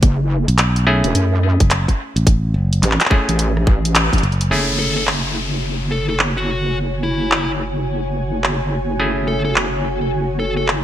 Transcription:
Already playing: A3 C#4 E4 G#4
0.03 F#1, kick, closed hi-hat
0.48 B1, closed hi-hat
0.58 clap, closed hi-hat
0.76 closed hi-hat
0.87 A3 C#4 E4 G#4
1.04 E1, closed hi-hat
1.15 F#2, cross-stick, closed hi-hat
1.60 F#1, kick, closed hi-hat
1.71 clap, closed hi-hat
1.88 kick, closed hi-hat
2.16 A1, closed hi-hat
2.27 kick, closed hi-hat
2.54 F#1
2.73 closed hi-hat
2.83 A1, clap, closed hi-hat
2.92 clap
3.01 clap, closed hi-hat
3.06 clap
3.10 A3 C#4 E4 G#4, kick
3.29 A1, closed hi-hat
3.39 closed hi-hat
3.57 cross-stick
3.67 kick
3.85 closed hi-hat
3.95 clap, closed hi-hat
4.13 A1, kick, closed hi-hat
4.18 closed hi-hat
4.23 F#1, closed hi-hat
4.32 closed hi-hat
4.41 closed hi-hat
4.51 F#1 A3 C#4 E4 F#4 G#4, downlifter
4.79 A4
4.97 A4
5.03 C#5
5.07 clap
5.66 G#5
5.91 A4
6.09 A4
6.19 clap
6.37 F#4
7.03 E4
7.32 clap
8.44 clap
8.99 A3 C#4 E4 G#4
9.28 A4
9.45 A4
9.56 clap
10.40 A4
10.57 A4
10.68 clap

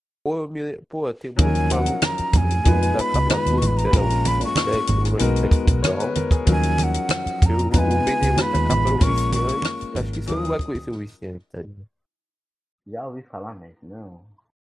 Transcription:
1.36 D#2 F3 F#3 C#4 D#4, kick, closed hi-hat, muted conga
1.41 A#4 G#5
1.55 closed hi-hat
1.70 F#5, closed hi-hat, muted conga
1.86 closed hi-hat
2.02 A#5, cross-stick, closed hi-hat, high conga
2.18 muted fingered electric bass stroke, closed hi-hat
2.33 F2, kick, closed hi-hat, low conga
2.37 G#5
2.50 closed hi-hat
2.64 F2 G#3 B3 D#4 F4 B4, kick, closed hi-hat, muted conga, low conga
2.83 closed hi-hat
2.98 B5, muted fingered electric bass stroke, closed hi-hat
3.14 C#2, closed hi-hat
3.27 G#3 B3 D#4 F4 B4, closed hi-hat, high conga
3.31 B5, cross-stick
3.46 D#2, closed hi-hat
3.58 A1 C#6, high conga
3.62 closed hi-hat
3.67 B5
3.77 A#5, closed hi-hat
3.86 B5
3.91 A#1 G#3 A#3 C#4 F4 A#4, kick, closed hi-hat, muted conga
3.96 A#5
4.10 closed hi-hat
4.25 B5, closed hi-hat, muted conga
4.41 closed hi-hat
4.45 C#6
4.56 cross-stick, closed hi-hat, high conga
4.72 muted fingered electric bass stroke, closed hi-hat
4.87 G#1, closed hi-hat, low conga
5.05 cross-stick, closed hi-hat
5.18 B1 G#3 B3 D#4 F#4 A#4, closed hi-hat, muted conga
5.36 closed hi-hat
5.51 muted fingered electric bass stroke, kick, closed hi-hat
5.67 B1, kick, closed hi-hat
5.83 C#5, cross-stick, closed hi-hat, high conga
5.99 B4, closed hi-hat
6.15 A#4, closed hi-hat, high conga
6.31 G#4, kick, closed hi-hat
6.46 D#2 F3 F#3 C#4 D#4 A#4, kick, closed hi-hat, muted conga
6.52 G#5
6.63 closed hi-hat
6.78 closed hi-hat, muted conga
6.84 F#5
6.94 closed hi-hat
7.09 cross-stick, closed hi-hat, high conga
7.26 muted fingered electric bass stroke, closed hi-hat
7.42 F2 A#5, kick, closed hi-hat, low conga
7.59 closed hi-hat
7.71 F2 G#3 B3 D#4 F4 B4 A#5, kick, closed hi-hat, low conga
7.79 G#5
7.91 closed hi-hat
8.07 muted fingered electric bass stroke, closed hi-hat
8.22 C#2, closed hi-hat
8.36 G#3 B3 D#4 F4 B4, cross-stick, closed hi-hat, high conga
8.41 B5
8.54 D#2, closed hi-hat
8.70 A1, closed hi-hat, high conga
8.87 closed hi-hat
8.98 A#1 G#3 A#3 C#4 F4 A#4, kick, closed hi-hat, muted conga
9.03 C#6
9.17 closed hi-hat
9.32 C#6, closed hi-hat, muted conga
9.49 closed hi-hat
9.62 cross-stick, closed hi-hat, high conga
9.81 muted fingered electric bass stroke, closed hi-hat
9.95 G#1, closed hi-hat, low conga
10.13 cross-stick, closed hi-hat
10.26 D#2 F#3 C#4 D#4 F4 A#4 D#6, closed hi-hat
10.45 closed hi-hat
10.59 muted fingered electric bass stroke, kick, closed hi-hat
10.75 D#2, kick, closed hi-hat
10.90 F#3 C#4 D#4 F4 G#4, snare, high conga
11.00 A#4
11.08 snare
11.23 snare, high conga
11.39 snare

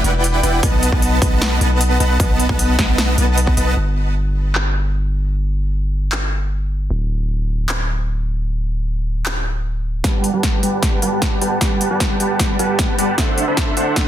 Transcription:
0.04 E1 E4 B4 D5 F#5 G5, closed hi-hat
0.24 closed hi-hat
0.43 E1 E4 B4 D5 F#5 G5, closed hi-hat
0.63 B1 B3 B4 A5, kick, closed hi-hat
0.83 closed hi-hat
0.92 B1 B3 B4 D#5 A5, kick
1.02 closed hi-hat
1.22 B1 B3 B4 D#5 F#5, kick, closed hi-hat
1.42 snare, closed hi-hat
1.61 B1 B3 B4 D#5 F#5 A5, closed hi-hat
1.81 closed hi-hat
2.00 B1 B3 B4 D#5 F#5 A5, closed hi-hat
2.20 B1 B3 B4 D#5, kick, closed hi-hat
2.40 closed hi-hat
2.49 B1 B3 B4 F#5 A5, kick
2.59 closed hi-hat
2.79 B1 B3 B4 D#5 F#5, kick, snare, closed hi-hat
2.98 snare, closed hi-hat
3.18 B1 B3 B4 D#5 F#5 A5, closed hi-hat
3.38 closed hi-hat
3.47 kick
3.57 B1 B3 B4 D#5 F#5 A5, closed hi-hat
3.77 G1
4.55 clap
6.12 clap
6.90 D1
7.69 clap
9.26 clap
10.04 G1 G3 G4 B4 F#5 A5, kick, snare, closed hi-hat
10.24 closed hi-hat
10.33 G1 G3 G4 B4 F#5 A5
10.43 kick, snare, closed hi-hat
10.63 G1 G3 G4 B4 F#5 A5, closed hi-hat
10.83 kick, snare, closed hi-hat
11.02 G1 G3 G4 B4 F#5 A5, closed hi-hat
11.22 kick, snare, closed hi-hat
11.41 G1 G3 G4 B4 F#5 A5, closed hi-hat
11.61 G1 G3 G4 B4 F#5, kick, snare, closed hi-hat
11.81 closed hi-hat
11.90 G1 G3 G4 B4 F#5 A5
12.00 kick, snare, closed hi-hat
12.20 G1 G3 G4 B4 F#5 A5, closed hi-hat
12.40 kick, snare, closed hi-hat
12.59 G1 G3 G4 B4 F#5 A5, closed hi-hat
12.79 kick, snare, closed hi-hat
12.98 G1 G3 G4 B4 F#5 A5, closed hi-hat
13.18 D1 D4 A4 E5, kick, snare, closed hi-hat
13.38 closed hi-hat
13.47 D1 D4 A4 C5 E5 B5
13.57 kick, snare, closed hi-hat
13.77 D1 D4 A4 C5 E5 F#5, closed hi-hat
13.96 kick, snare, closed hi-hat

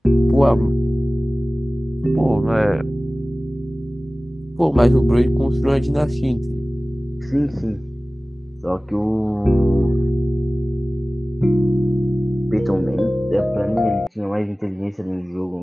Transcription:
0.05 C2 C3 A#3 F4 G4
2.04 D#3 C4 G4
4.75 C2 C3 A#3 F4 G4
9.45 C2 C3 A#3 F4 G4
11.41 C3 G3 D#4 F4
12.59 A#4
12.98 C5
13.39 D#5
13.77 F5

